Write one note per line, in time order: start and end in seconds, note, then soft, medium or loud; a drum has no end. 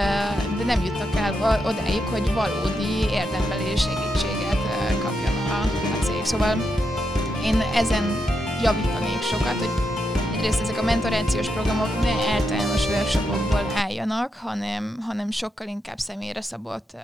0.00 0.17 D2 medium
0.00 0.20 D3 medium
0.00 0.21 F3 medium
0.00 0.20 A3 medium
0.00 0.18 D4 medium
0.00 0.20 F4 medium
0.00 0.19 A4 medium
0.00 0.20 A4 medium
0.00 kick loud
0.00 closed hi-hat medium
0.19 0.37 F3 soft
0.19 0.38 A3 soft
0.19 0.38 D4 soft
0.19 0.39 D#4 medium
0.19 0.38 G4 medium
0.19 0.60 A4 medium
0.19 open hi-hat medium
0.30 0.37 D2 medium
0.38 0.54 D2 medium
0.38 0.57 D3 medium
0.38 0.57 F3 medium
0.38 0.57 A3 medium
0.38 0.55 D4 medium
0.38 0.92 F4 medium
0.38 0.92 A4 medium
0.38 kick medium
0.38 snare loud
0.38 closed hi-hat medium
0.56 0.76 C2 medium
0.56 0.76 F3 soft
0.56 0.77 A3 soft
0.56 0.76 D4 medium
0.56 0.78 A#4 medium
0.56 open hi-hat medium
0.76 0.92 D2 medium
0.76 1.13 D3 soft
0.76 1.13 F3 medium
0.76 1.14 A3 medium
0.76 1.15 D4 medium
0.76 1.35 A4 medium
0.76 kick loud
0.76 closed hi-hat medium
0.94 1.10 D2 loud
0.94 1.14 F4 medium
0.94 1.13 A4 medium
0.94 open hi-hat medium
1.13 1.29 G1 medium
1.13 1.33 D3 medium
1.13 1.33 F3 medium
1.13 1.33 A3 medium
1.13 1.31 D4 medium
1.13 1.33 G4 medium
1.13 kick medium
1.13 snare medium
1.13 closed hi-hat medium
1.32 1.48 C2 medium
1.32 1.52 A3 soft
1.32 1.52 D4 soft
1.32 1.52 D4 medium
1.32 1.50 F4 medium
1.32 1.53 C5 medium
1.32 open hi-hat medium
1.36 1.52 F3 soft
1.51 1.67 D2 medium
1.51 1.71 D3 medium
1.51 1.71 F3 medium
1.51 1.71 A3 medium
1.51 1.70 D4 medium
1.51 1.70 F4 medium
1.51 1.70 A4 medium
1.51 1.92 A4 medium
1.51 kick loud
1.51 closed hi-hat medium
1.70 1.90 A3 soft
1.70 1.90 D4 soft
1.70 1.89 D#4 medium
1.70 1.89 G4 medium
1.70 open hi-hat medium
1.75 1.89 F3 soft
1.80 1.88 D2 medium
1.89 2.05 D2 medium
1.89 2.08 D3 medium
1.89 2.09 F3 medium
1.89 2.09 A3 medium
1.89 2.08 D4 medium
1.89 2.25 F4 medium
1.89 2.25 A4 medium
1.89 2.27 C5 medium
1.89 kick medium
1.89 snare loud
1.89 closed hi-hat medium
2.07 2.23 C2 medium
2.07 2.28 A3 soft
2.07 2.27 D4 medium
2.07 open hi-hat medium
2.12 2.27 F3 soft
2.27 2.42 D2 medium
2.27 2.64 D3 soft
2.27 2.64 F3 medium
2.27 2.65 A3 medium
2.27 2.46 D4 medium
2.27 2.66 D4 medium
2.27 2.46 G4 medium
2.27 2.80 D5 medium
2.27 kick loud
2.27 closed hi-hat medium
2.45 2.66 D2 loud
2.45 2.65 F4 medium
2.45 2.65 A4 medium
2.45 open hi-hat medium
2.64 2.80 G1 medium
2.64 2.84 D3 medium
2.64 2.84 F3 medium
2.64 2.84 A3 medium
2.64 2.84 D4 medium
2.64 2.82 D4 medium
2.64 2.83 G4 medium
2.64 kick medium
2.64 snare medium
2.64 closed hi-hat medium
2.83 2.99 A#1 medium
2.83 3.04 F3 soft
2.83 3.03 A3 medium
2.83 3.02 D4 medium
2.83 3.03 F4 medium
2.83 3.02 A4 medium
2.83 open hi-hat medium
3.02 3.18 C2 loud
3.02 3.22 C3 medium
3.02 3.22 G3 medium
3.02 3.22 C4 medium
3.02 3.21 D#4 medium
3.02 3.19 D#4 medium
3.02 3.20 A4 loud
3.02 3.75 C5 medium
3.02 kick loud
3.02 closed hi-hat medium
3.21 3.39 G3 soft
3.21 3.40 C4 soft
3.21 3.40 D#4 soft
3.21 3.40 D#4 medium
3.21 3.40 G4 medium
3.21 open hi-hat medium
3.31 3.38 C2 medium
3.39 3.55 C2 medium
3.39 3.58 C3 medium
3.39 3.59 G3 medium
3.39 3.59 C4 medium
3.39 3.93 D#4 medium
3.39 3.57 D#4 medium
3.39 3.93 A4 medium
3.39 kick loud
3.39 snare loud
3.39 closed hi-hat medium
3.58 3.78 A#1 medium
3.58 3.77 G3 medium
3.58 3.78 C4 medium
3.58 3.77 D#4 medium
3.58 open hi-hat medium
3.76 3.93 C2 loud
3.76 4.13 C3 medium
3.76 4.14 G3 medium
3.76 4.16 C4 medium
3.76 4.16 D#4 medium
3.76 kick loud
3.76 closed hi-hat medium
3.80 4.18 D#5 loud
3.96 4.12 C2 loud
3.96 4.15 F4 medium
3.96 4.15 A4 medium
3.96 open hi-hat medium
4.14 4.31 F1 medium
4.14 4.34 C3 medium
4.14 4.34 G3 medium
4.14 4.35 C4 medium
4.14 4.34 D#4 medium
4.14 4.33 D#4 medium
4.14 4.34 G4 medium
4.14 4.56 D5 medium
4.14 kick loud
4.14 snare medium
4.14 closed hi-hat medium
4.34 4.49 A#1 medium
4.34 4.51 G3 soft
4.34 4.52 C4 soft
4.34 4.53 D4 medium
4.34 4.53 D#4 soft
4.34 4.53 F4 medium
4.34 open hi-hat medium
4.52 4.68 C2 medium
4.52 4.71 C3 medium
4.52 4.71 G3 medium
4.52 4.71 C4 medium
4.52 4.71 D#4 medium
4.52 4.69 D#4 loud
4.52 4.71 A4 medium
4.52 5.11 C5 medium
4.52 kick loud
4.52 closed hi-hat medium
4.70 4.90 G3 soft
4.70 4.90 C4 medium
4.70 4.89 D#4 soft
4.70 4.90 D#4 medium
4.70 4.89 G4 medium
4.70 open hi-hat medium
4.80 4.88 C2 loud
4.89 5.08 C2 medium
4.89 5.09 C3 medium
4.89 5.09 G3 medium
4.89 5.26 C4 medium
4.89 5.09 C4 medium
4.89 5.07 D#4 medium
4.89 5.25 F4 medium
4.89 kick medium
4.89 snare loud
4.89 closed hi-hat medium
5.08 5.27 A#1 medium
5.08 5.27 C4 soft
5.08 5.28 D#4 soft
5.08 5.66 A#4 loud
5.08 open hi-hat medium
5.12 5.27 G3 soft
5.26 5.43 C2 loud
5.26 5.64 C3 medium
5.26 5.65 G3 medium
5.26 5.66 C4 medium
5.26 5.47 D#4 medium
5.26 5.66 D#4 medium
5.26 5.46 G4 medium
5.26 kick loud
5.26 snare soft
5.46 5.62 C2 loud
5.46 5.64 F4 medium
5.46 5.65 A4 medium
5.46 snare medium
5.64 5.80 F1 medium
5.64 5.84 C3 medium
5.64 5.85 G3 medium
5.64 5.85 C4 medium
5.64 5.84 D#4 medium
5.64 5.83 D#4 medium
5.64 5.83 G4 medium
5.64 6.05 A#4 medium
5.64 kick loud
5.64 snare medium
5.74 snare medium
5.83 5.99 G1 medium
5.83 6.03 G3 soft
5.83 6.03 C4 soft
5.83 6.03 D4 medium
5.83 6.03 D#4 soft
5.83 6.02 F4 medium
5.83 snare loud
5.93 snare medium
6.02 6.18 F1 medium
6.02 6.22 F2 medium
6.02 6.22 C3 medium
6.02 6.22 F3 medium
6.02 6.22 A3 medium
6.02 6.20 C4 medium
6.02 8.80 F4 medium
6.02 6.21 F4 medium
6.02 6.22 A4 medium
6.02 8.81 A4 medium
6.02 6.22 C5 medium
6.02 8.82 C5 medium
6.02 kick loud
6.02 closed hi-hat medium
6.21 6.41 F3 soft
6.21 6.41 A3 soft
6.21 6.40 C4 medium
6.21 6.41 D#4 medium
6.21 6.40 G4 medium
6.21 open hi-hat medium
6.31 6.39 F1 medium
6.40 6.56 F1 medium
6.40 6.59 F2 medium
6.40 6.60 C3 medium
6.40 6.60 F3 medium
6.40 6.59 A3 medium
6.40 6.58 C4 medium
6.40 6.94 F4 medium
6.40 6.94 A4 medium
6.40 kick loud
6.40 snare loud
6.40 closed hi-hat medium
6.59 6.74 G1 medium
6.59 6.77 F3 soft
6.59 6.79 A3 soft
6.59 6.78 C4 medium
6.59 6.77 D5 loud
6.59 open hi-hat medium
6.77 6.93 F1 loud
6.77 7.15 C3 soft
6.77 7.16 F3 medium
6.77 7.17 A3 medium
6.77 7.18 C4 medium
6.77 7.36 C5 medium
6.77 kick loud
6.77 closed hi-hat medium
6.96 7.12 F1 loud
6.96 7.16 F4 medium
6.96 7.16 A4 medium
6.96 open hi-hat medium
7.15 7.31 A1 medium
7.15 7.35 F2 medium
7.15 7.35 C3 medium
7.15 7.35 F3 medium
7.15 7.34 A3 medium
7.15 7.35 C4 medium
7.15 7.32 C4 medium
7.15 7.34 G4 medium
7.15 kick loud
7.15 snare medium
7.15 closed hi-hat medium
7.33 7.53 G1 medium
7.33 7.53 F3 soft
7.33 7.54 A3 soft
7.33 7.53 C4 soft
7.33 7.54 D4 medium
7.33 7.53 F4 medium
7.33 7.54 D5 medium
7.33 open hi-hat medium
7.52 7.69 F1 medium
7.52 7.72 F2 medium
7.52 7.72 C3 medium
7.52 7.73 F3 medium
7.52 7.72 A3 medium
7.52 7.71 C4 medium
7.52 7.71 F4 medium
7.52 7.72 A4 medium
7.52 7.90 C5 medium
7.52 kick loud
7.52 closed hi-hat medium
7.72 7.91 F3 soft
7.72 7.92 A3 soft
7.72 7.91 C4 medium
7.72 7.91 D#4 medium
7.72 7.91 G4 medium
7.72 open hi-hat medium
7.81 7.89 F1 loud
7.90 8.06 F1 medium
7.90 8.10 F2 medium
7.90 8.10 C3 medium
7.90 8.10 F3 medium
7.90 8.11 A3 medium
7.90 8.09 C4 medium
7.90 8.26 F4 medium
7.90 8.26 A4 medium
7.90 8.30 D#5 medium
7.90 kick loud
7.90 snare loud
7.90 closed hi-hat medium
8.08 8.24 F1 medium
8.08 8.30 A3 soft
8.08 8.29 C4 soft
8.08 open hi-hat medium
8.14 8.29 F3 soft
8.28 8.44 F1 loud
8.28 8.65 C3 medium
8.28 8.67 F3 medium
8.28 8.66 A3 medium
8.28 8.47 C4 medium
8.28 8.68 C4 medium
8.28 8.47 G4 medium
8.28 8.67 F5 loud
8.28 kick loud
8.28 closed hi-hat medium
8.47 8.62 F1 medium
8.47 8.64 F4 medium
8.47 8.66 A4 medium
8.47 open hi-hat medium
8.64 8.81 A1 medium
8.64 8.85 F2 medium
8.64 8.85 C3 medium
8.64 8.86 F3 medium
8.64 8.86 A3 medium
8.64 8.84 C4 medium
8.64 8.83 C4 medium
8.64 8.84 G4 medium
8.64 9.05 A4 medium
8.64 kick medium
8.64 snare medium
8.64 closed hi-hat medium
8.84 9.15 A#1 medium
8.84 9.04 A#3 soft
8.84 9.03 C4 medium
8.84 11.80 F4 medium
8.84 9.01 F4 medium
8.84 9.02 A4 medium
8.84 11.81 A#4 medium
8.84 11.81 C5 medium
8.84 kick loud
8.84 open hi-hat medium
8.88 9.04 F3 soft
9.02 9.22 A#2 medium
9.02 9.23 F3 medium
9.02 9.23 A#3 loud
9.02 9.21 F4 medium
9.02 9.22 A#4 loud
9.02 9.20 C5 loud
9.02 closed hi-hat medium
9.06 9.21 C4 loud
9.21 9.42 A#3 medium
9.21 9.41 C4 medium
9.21 9.41 G4 medium
9.21 9.40 A#4 medium
9.21 9.61 A#4 loud
9.21 open hi-hat medium
9.26 9.41 F3 soft
9.32 9.39 A#1 loud
9.40 9.56 A#1 medium
9.40 9.60 A#2 medium
9.40 9.60 F3 medium
9.40 9.61 A#3 medium
9.40 9.60 C4 medium
9.40 9.94 F4 medium
9.40 9.93 A4 medium
9.40 kick loud
9.40 snare loud
9.40 closed hi-hat medium
9.58 9.75 A#1 medium
9.58 9.80 A#3 soft
9.58 9.79 C4 medium
9.58 10.18 C5 loud
9.58 open hi-hat medium
9.64 9.79 F3 soft
9.78 9.93 A#1 loud
9.78 10.14 A#2 medium
9.78 10.15 F3 medium
9.78 10.15 A#3 medium
9.78 kick loud
9.78 closed hi-hat medium
9.82 10.17 C4 medium
9.96 10.13 A#1 loud
9.96 10.14 F4 medium
9.96 10.16 A4 medium
9.96 open hi-hat medium
10.15 10.31 A#1 medium
10.15 10.34 A#2 medium
10.15 10.35 F3 medium
10.15 10.35 A#3 medium
10.15 10.34 C4 medium
10.15 10.33 C4 medium
10.15 10.34 G4 medium
10.15 10.37 A#4 medium
10.15 kick medium
10.15 snare loud
10.15 closed hi-hat medium
10.34 10.50 A1 medium
10.34 10.52 F3 soft
10.34 10.53 A#3 soft
10.34 10.53 C4 medium
10.34 10.54 D4 medium
10.34 10.53 F4 medium
10.34 11.66 C5 medium
10.34 open hi-hat medium
10.53 10.69 A#1 loud
10.53 10.72 A#2 medium
10.53 10.72 F3 medium
10.53 10.73 A#3 medium
10.53 10.71 C4 medium
10.53 10.71 F4 medium
10.53 10.72 A4 loud
10.53 kick loud
10.53 closed hi-hat medium
10.71 10.91 F3 soft
10.71 10.91 A#3 soft
10.71 10.91 C4 medium
10.71 10.90 D#4 medium
10.71 10.90 G4 medium
10.71 open hi-hat medium
10.82 10.90 A#1 medium
10.90 11.06 A#1 medium
10.90 11.09 A#2 medium
10.90 11.10 F3 medium
10.90 11.10 A#3 medium
10.90 11.26 C4 medium
10.90 11.09 C4 medium
10.90 11.26 F4 medium
10.90 kick loud
10.90 snare loud
10.90 closed hi-hat medium
11.09 11.24 A1 medium
11.09 11.29 A#3 medium
11.09 11.28 C4 medium
11.09 open hi-hat medium
11.13 11.28 F3 soft
11.28 11.43 A#1 loud
11.28 11.64 A#2 medium
11.28 11.66 F3 medium
11.28 11.66 A#3 medium
11.28 11.47 C4 medium
11.28 11.68 C4 medium
11.28 11.47 F4 medium
11.28 kick loud
11.28 closed hi-hat medium
11.47 11.63 A#1 medium
11.47 11.65 F4 medium
11.47 11.66 A4 medium
11.47 11.65 A#5 medium
11.47 open hi-hat medium
11.65 11.81 F1 medium
11.65 11.84 A#2 medium
11.65 11.85 F3 medium
11.65 11.85 A#3 medium
11.65 11.84 C4 medium
11.65 11.83 G4 medium
11.65 11.96 A4 medium
11.65 11.83 G5 medium
11.65 kick medium
11.65 snare medium
11.65 closed hi-hat medium
11.84 11.99 A#1 medium
11.84 12.04 A#3 medium
11.84 12.03 C4 medium
11.84 12.03 D4 medium
11.84 12.03 F4 medium
11.84 12.02 F5 medium
11.84 open hi-hat medium
11.88 12.04 F3 soft
11.94 12.40 C5 medium
12.01 12.18 C2 loud
12.01 12.22 C3 medium
12.01 12.22 G3 loud
12.01 13.80 C4 medium
12.01 13.80 D#4 medium
12.01 13.80 G4 medium
12.01 12.22 G4 medium
12.01 12.21 A#4 medium
12.01 13.80 C5 medium
12.01 kick loud
12.01 crash loud
12.05 12.22 C4 medium
12.05 12.20 D#4 medium
12.21 12.77 G3 medium
12.21 12.77 C4 medium
12.21 12.79 D#4 medium
12.21 12.40 F4 medium
12.21 12.40 A4 medium
12.21 clap medium
12.21 open hi-hat medium
12.32 12.39 C2 loud
12.40 12.76 D#4 medium
12.40 12.75 G4 medium
12.40 kick loud
12.40 snare loud
12.40 clap medium
12.40 closed hi-hat medium
12.58 12.74 C2 medium
12.58 13.11 D5 loud
12.58 open hi-hat medium
12.77 12.93 C2 loud
12.77 12.96 C3 medium
12.77 12.96 G3 medium
12.77 12.97 C4 medium
12.77 12.97 D#4 medium
12.77 12.94 D#4 medium
12.77 12.96 G4 medium
12.77 kick loud
12.77 closed hi-hat medium
12.96 13.11 C2 loud
12.96 13.14 G3 soft
12.96 13.15 C4 medium
12.96 13.14 D#4 medium
12.96 13.15 F4 medium
12.96 13.14 A4 medium
12.96 open hi-hat medium
13.14 13.30 D2 medium
13.14 13.51 C3 medium
13.14 13.52 G3 medium
13.14 13.53 C4 medium
13.14 13.54 D#4 medium
13.14 13.33 G4 medium
13.14 13.32 A#4 medium
13.14 kick loud
13.14 snare loud
13.14 clap medium
13.14 closed hi-hat medium
13.33 13.48 A#1 loud
13.33 13.52 A4 medium
13.33 13.80 C5 medium
13.33 13.51 C5 medium
13.33 open hi-hat medium
13.51 13.67 C2 loud
13.51 13.70 C3 medium
13.51 13.71 G3 medium
13.51 13.70 C4 loud
13.51 13.68 D#4 loud
13.51 13.70 G4 medium
13.51 13.69 A#4 loud
13.51 kick loud
13.51 closed hi-hat medium
13.69 13.80 G3 medium
13.69 13.80 C4 medium
13.69 13.80 D#4 medium
13.69 13.80 F4 medium
13.69 13.80 A4 medium
13.69 clap medium
13.69 open hi-hat medium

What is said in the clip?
De nem juttak el odáig, hogy valódi érdembeli segítséget kapjon a, a cég. Szóval én ezen javítanék sokat, hogy egyrészt ezek a mentorációs programok ne általános workshopokból álljanak, hanem, hanem sokkal inkább személyre szabott